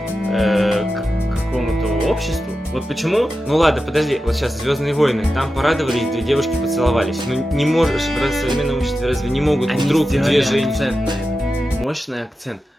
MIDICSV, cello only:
0, 0, Header, 1, 2, 480
1, 0, Start_track
1, 0, Tempo, 647249
1, 49, Time_signature, 4, 2, 24, 8
1, 8779, End_track
2, 0, Start_track
2, 0, Title_t, "Cello"
2, 0, Program_c, 0, 42
2, 54, Note_on_c, 0, 55, 114
2, 532, Note_on_c, 0, 54, 101
2, 543, Note_off_c, 0, 55, 0
2, 756, Note_off_c, 0, 54, 0
2, 760, Note_on_c, 0, 54, 88
2, 1007, Note_on_c, 0, 52, 91
2, 1018, Note_off_c, 0, 54, 0
2, 1735, Note_on_c, 0, 54, 83
2, 1746, Note_off_c, 0, 52, 0
2, 2212, Note_off_c, 0, 54, 0
2, 3664, Note_on_c, 0, 57, 82
2, 3900, Note_on_c, 0, 61, 88
2, 3911, Note_off_c, 0, 57, 0
2, 4131, Note_off_c, 0, 61, 0
2, 4136, Note_on_c, 0, 61, 82
2, 4355, Note_off_c, 0, 61, 0
2, 4376, Note_on_c, 0, 59, 91
2, 4595, Note_off_c, 0, 59, 0
2, 4613, Note_on_c, 0, 59, 89
2, 4863, Note_on_c, 0, 55, 85
2, 4874, Note_off_c, 0, 59, 0
2, 5575, Note_off_c, 0, 55, 0
2, 5584, Note_on_c, 0, 59, 95
2, 5820, Note_on_c, 0, 62, 112
2, 5832, Note_off_c, 0, 59, 0
2, 6301, Note_on_c, 0, 59, 95
2, 6312, Note_off_c, 0, 62, 0
2, 6523, Note_off_c, 0, 59, 0
2, 6528, Note_on_c, 0, 59, 91
2, 6636, Note_off_c, 0, 59, 0
2, 6773, Note_on_c, 0, 55, 98
2, 7461, Note_off_c, 0, 55, 0
2, 7509, Note_on_c, 0, 55, 84
2, 7723, Note_off_c, 0, 55, 0
2, 7745, Note_on_c, 0, 57, 97
2, 7960, Note_off_c, 0, 57, 0
2, 7980, Note_on_c, 0, 57, 86
2, 8217, Note_on_c, 0, 55, 85
2, 8228, Note_off_c, 0, 57, 0
2, 8453, Note_off_c, 0, 55, 0
2, 8458, Note_on_c, 0, 59, 85
2, 8694, Note_on_c, 0, 57, 98
2, 8705, Note_off_c, 0, 59, 0
2, 8779, Note_off_c, 0, 57, 0
2, 8779, End_track
0, 0, End_of_file